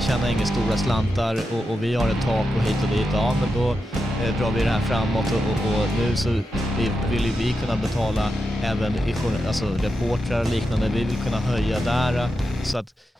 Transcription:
Already playing: fingered electric bass C1, distorted electric guitar C2 G2 C3
0.06 snare, crash
0.38 fingered electric bass G1, distorted electric guitar G2 D3 G3, kick, crash
0.71 crash
0.86 fingered electric bass B0, distorted electric guitar B1 F#2
1.36 snare, crash
2.00 fingered electric bass B0, distorted electric guitar B1 F#2, kick, crash
2.16 fingered electric bass C1, distorted electric guitar C2 G2 C3
2.65 snare, crash
2.97 fingered electric bass G1, distorted electric guitar G2 D3 G3, kick
3.30 crash
3.46 fingered electric bass B0, distorted electric guitar B1 F#2
3.94 fingered electric bass C1, distorted electric guitar C2 G2 C3, snare, crash
4.59 fingered electric bass B0, distorted electric guitar B1 F#2, kick, crash
4.76 fingered electric bass C1, distorted electric guitar C2 G2 C3
5.25 snare, crash
5.57 fingered electric bass G1, distorted electric guitar G2 D3 G3, kick, crash
5.90 crash
6.06 fingered electric bass B0, distorted electric guitar B1 F#2
6.54 fingered electric bass C1, distorted electric guitar C2 G2 C3, snare
6.86 mid tom
7.03 floor tom
7.19 fingered electric bass B0, distorted electric guitar B1 F#2 B2, kick, crash
7.68 fingered electric bass B0, distorted electric guitar B1 F#2
7.83 snare, open hi-hat
8.00 fingered electric bass B0, distorted electric guitar B1 F#2
8.16 fingered electric bass C1, distorted electric guitar C2 G2 C3, kick, snare, crash
8.97 fingered electric bass E1, distorted electric guitar E2 B2 E3, kick
9.14 snare, open hi-hat
9.32 snare
9.63 fingered electric bass B0, distorted electric guitar B1 F#2
9.79 fingered electric bass B0, distorted electric guitar B1 F#2 B2, kick, open hi-hat
10.28 fingered electric bass B0, distorted electric guitar B1 F#2
10.43 snare, open hi-hat
10.61 fingered electric bass B0, distorted electric guitar B1 F#2
10.76 fingered electric bass C1, distorted electric guitar C2 G2 C3, kick
11.09 open hi-hat
11.58 fingered electric bass E1, distorted electric guitar E2 B2 E3, kick
11.74 snare, open hi-hat
11.93 snare
12.23 fingered electric bass B0, distorted electric guitar B1 F#2
12.39 fingered electric bass B0, distorted electric guitar B1 F#2 B2, kick, open hi-hat

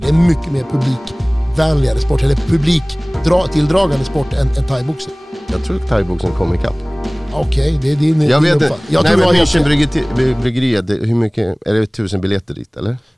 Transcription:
Already playing: sub bass D1, string section G4
0.02 upright piano A#3 D4 F4 A#4, kick, ride
0.25 kick
0.42 ride
0.62 upright piano A#3 D4 F4
0.68 upright piano A4
0.81 snare, ride
1.05 snare
1.20 sub bass A#1, kick, ride
1.58 sub bass A1, ride
1.98 ride
2.36 sub bass G1, snare, ride
2.60 snare
2.75 ride
2.99 snare
3.14 sub bass G1, upright piano A#3 D#4 F4 G4, kick, ride
3.38 snare
3.53 ride
3.74 upright piano A#3 D#4 F4, snare
3.79 upright piano G4
3.92 snare, ride
4.16 snare
4.31 sub bass A#1, kick, ride
4.53 ride
4.70 ride
5.09 ride
5.33 snare
5.48 sub bass C2, snare, ride
5.87 sub bass G1, ride
6.26 upright piano A#3 D#4 F4 A#4, kick, ride
6.48 kick
6.65 ride
6.85 upright piano A#3 D#4 F4
6.91 upright piano G4
7.04 snare, ride
7.28 snare
7.43 sub bass A#1, kick, ride
7.82 ride
8.21 ride
8.59 snare, ride
8.83 snare
8.99 sub bass G2, ride
9.22 snare
9.37 sub bass G1, upright piano A#3 D4 F4 A4, string section G4, kick, ride
9.61 snare
9.77 ride
9.97 upright piano A#3 D4 F4, snare
10.03 upright piano A4
10.16 snare, ride
10.40 snare

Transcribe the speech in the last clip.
Det är mycket mer publikvänligare sport. Eller publik dra, tilldragande sport än, än thaiboxning. Jag tror att thaiboxning kommer ikapp. Okej, det är din, Jag din vet inte. uppfattning. Jag Nej men bryggeriet, det- hur mycket, är det tusen biljetter dit eller?